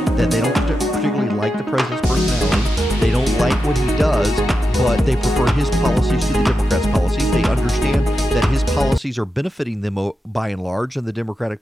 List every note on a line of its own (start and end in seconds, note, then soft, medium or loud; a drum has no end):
0.00 1.01 D#3 medium
0.00 1.01 B3 medium
0.00 1.05 B3 medium
0.00 1.01 F#4 medium
0.00 1.05 F#4 medium
0.00 1.05 C#5 medium
0.00 riser medium
0.07 0.11 G#3 medium
0.07 0.29 D#4 loud
0.07 kick loud
0.07 shaker medium
0.19 0.28 B2 medium
0.19 0.28 F#3 medium
0.19 0.28 B3 medium
0.19 0.27 D#4 loud
0.19 low conga medium
0.31 0.42 B1 loud
0.31 0.39 D#4 medium
0.31 open hi-hat loud
0.31 shaker medium
0.44 1.05 B2 loud
0.44 1.05 F#3 medium
0.44 1.05 B3 loud
0.44 0.55 G#4 loud
0.44 shaker medium
0.56 0.61 G#3 medium
0.56 kick loud
0.56 clap loud
0.56 shaker medium
0.69 0.78 B1 medium
0.69 0.76 D#4 medium
0.81 0.85 G#3 medium
0.81 0.95 F#4 medium
0.81 open hi-hat medium
0.81 shaker medium
0.93 1.03 B1 medium
0.93 1.04 G#3 medium
0.93 shaker medium
1.05 1.10 G#3 medium
1.18 1.25 G#3 medium
1.30 1.41 G#3 medium
1.42 1.53 G#4 loud
1.54 1.59 G#3 medium
1.67 1.74 D#4 medium
1.79 1.86 G#4 medium
1.79 clap medium
1.92 1.99 D#4 loud
2.03 2.14 G#1 loud
2.03 8.98 B2 medium
2.03 8.98 G#3 medium
2.03 2.08 G#3 medium
2.03 5.93 F#4 medium
2.03 2.25 F#4 loud
2.03 8.98 G#4 medium
2.03 kick loud
2.03 downlifter medium
2.03 shaker medium
2.16 2.25 G#2 medium
2.16 2.25 D#3 medium
2.16 2.25 G#3 loud
2.16 2.23 D#4 loud
2.16 8.98 D#5 medium
2.16 low conga medium
2.16 shaker medium
2.28 2.39 G#1 medium
2.28 2.36 D#4 medium
2.28 open hi-hat loud
2.36 8.98 A#5 medium
2.41 2.50 G#1 medium
2.41 2.49 G#2 medium
2.41 2.49 D#3 medium
2.41 2.49 G#3 medium
2.41 2.51 G#4 loud
2.41 shaker medium
2.53 2.63 G#1 loud
2.53 2.57 G#3 medium
2.53 kick loud
2.53 clap loud
2.53 shaker medium
2.65 2.75 G#1 medium
2.65 2.73 D#4 medium
2.65 shaker medium
2.77 2.88 D#2 medium
2.77 2.82 G#3 medium
2.77 2.92 A#4 medium
2.77 open hi-hat medium
2.90 3.00 G#1 medium
2.90 3.01 G#3 medium
2.90 shaker medium
3.02 3.12 G#1 loud
3.02 3.06 G#3 medium
3.02 3.17 G#4 medium
3.02 kick loud
3.02 shaker medium
3.15 3.22 G#3 medium
3.15 shaker medium
3.26 3.37 G#1 medium
3.26 3.38 G#3 medium
3.26 3.48 D#4 medium
3.26 open hi-hat loud
3.39 3.49 G#1 medium
3.39 3.50 G#4 loud
3.39 low conga medium
3.39 shaker medium
3.51 3.62 G#1 loud
3.51 3.56 G#3 medium
3.51 kick loud
3.51 clap loud
3.51 shaker medium
3.64 3.71 D#4 medium
3.64 3.85 F#4 medium
3.64 shaker medium
3.76 3.86 G#1 loud
3.76 3.83 G#4 medium
3.76 open hi-hat medium
3.88 3.98 G#1 medium
3.88 3.95 D#4 loud
3.88 shaker medium
4.00 4.11 G#1 loud
4.00 4.05 G#3 medium
4.00 4.22 G#4 loud
4.00 kick loud
4.00 shaker medium
4.13 4.21 G#2 medium
4.13 4.22 D#3 medium
4.13 4.22 G#3 medium
4.13 4.20 D#4 loud
4.13 shaker medium
4.25 4.35 G#1 medium
4.25 4.32 D#4 medium
4.25 open hi-hat loud
4.38 4.47 G#1 medium
4.38 5.34 G#2 loud
4.38 5.34 D#3 medium
4.38 5.34 G#3 loud
4.38 4.48 G#4 loud
4.38 shaker medium
4.49 4.60 G#1 loud
4.49 4.54 G#3 medium
4.49 kick loud
4.49 clap loud
4.49 shaker medium
4.62 4.72 G#1 medium
4.62 4.69 D#4 medium
4.62 shaker medium
4.74 4.84 D#2 medium
4.74 4.79 G#3 medium
4.74 4.89 B4 medium
4.74 open hi-hat loud
4.87 4.97 G#1 medium
4.87 4.97 G#3 medium
4.87 shaker medium
4.99 5.09 G#1 loud
4.99 5.03 G#3 medium
4.99 5.13 A#4 medium
4.99 kick loud
4.99 shaker medium
5.12 5.18 G#3 medium
5.12 shaker medium
5.23 5.34 G#1 loud
5.23 5.35 G#3 medium
5.23 5.45 F#4 loud
5.23 open hi-hat loud
5.36 5.46 G#1 medium
5.36 6.07 G#2 medium
5.36 6.07 D#3 medium
5.36 6.07 G#3 medium
5.36 5.47 G#4 loud
5.36 shaker medium
5.48 5.58 G#1 loud
5.48 5.52 G#3 medium
5.48 kick loud
5.48 clap loud
5.48 shaker medium
5.60 5.68 D#4 medium
5.60 5.82 G#4 loud
5.60 shaker medium
5.72 5.83 G#1 medium
5.72 5.80 G#4 medium
5.72 open hi-hat medium
5.72 low conga medium
5.85 5.95 G#1 medium
5.85 5.92 D#4 loud
5.85 low conga medium
5.85 shaker medium
5.97 6.07 G#1 loud
5.97 6.02 G#3 medium
5.97 6.19 F#4 loud
5.97 8.98 G#4 medium
5.97 kick loud
5.97 shaker medium
6.10 6.18 G#2 medium
6.10 6.18 D#3 medium
6.10 6.18 G#3 loud
6.10 6.17 D#4 loud
6.10 low conga medium
6.10 shaker medium
6.21 6.32 G#1 loud
6.21 6.29 D#4 medium
6.21 open hi-hat loud
6.34 6.44 G#1 medium
6.34 6.43 G#2 medium
6.34 6.43 D#3 medium
6.34 6.43 G#3 medium
6.34 6.45 G#4 loud
6.34 shaker medium
6.46 6.57 G#1 loud
6.46 6.51 G#3 medium
6.46 kick loud
6.46 clap loud
6.46 shaker medium
6.59 6.69 G#1 medium
6.59 6.66 D#4 medium
6.59 shaker medium
6.71 6.81 D#2 medium
6.71 6.75 G#3 medium
6.71 6.86 A#4 medium
6.71 open hi-hat loud
6.83 6.93 G#1 medium
6.83 6.94 G#3 medium
6.83 shaker medium
6.95 7.06 G#1 loud
6.95 7.00 G#3 medium
6.95 7.10 G#4 medium
6.95 kick loud
6.95 shaker medium
7.08 7.15 G#3 medium
7.08 shaker medium
7.20 7.30 G#1 loud
7.20 7.31 G#3 medium
7.20 7.42 D#4 medium
7.20 open hi-hat loud
7.33 7.42 G#1 medium
7.33 7.43 G#4 loud
7.33 low conga loud
7.33 shaker medium
7.44 7.55 G#1 loud
7.44 7.49 G#3 medium
7.44 kick loud
7.44 clap loud
7.44 shaker medium
7.57 7.64 D#4 medium
7.57 7.79 F#4 loud
7.57 shaker medium
7.69 7.79 G#1 medium
7.69 7.77 G#4 medium
7.69 open hi-hat loud
7.82 7.91 G#1 medium
7.82 7.89 D#4 loud
7.82 shaker medium
7.94 8.04 G#1 loud
7.94 7.98 G#3 medium
7.94 8.15 G#4 loud
7.94 kick loud
7.94 shaker medium
8.06 8.15 G#2 medium
8.06 8.15 D#3 medium
8.06 8.15 G#3 medium
8.06 8.13 D#4 loud
8.06 shaker medium
8.18 8.29 G#1 loud
8.18 8.26 D#4 medium
8.18 open hi-hat loud
8.31 8.41 G#1 medium
8.31 8.42 G#4 loud
8.31 shaker medium
8.43 8.53 G#1 loud
8.43 8.47 G#3 medium
8.43 kick loud
8.43 clap loud
8.43 shaker medium
8.56 8.65 G#1 medium
8.56 8.63 D#4 medium
8.56 shaker medium
8.67 8.78 D#2 medium
8.67 8.72 G#3 medium
8.67 8.82 B4 medium
8.67 open hi-hat loud
8.80 8.90 G#1 medium
8.80 8.91 G#3 medium
8.80 shaker medium
8.92 8.98 G#1 loud
8.92 8.97 G#3 medium
8.92 8.98 A#4 medium
8.92 kick loud
8.92 shaker medium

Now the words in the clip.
that they don't particularly like the president's personality. They don't like what he does, but they prefer his policies to the Democrats' policies. They understand that his policies are benefiting them uh, by and large, and the Democratic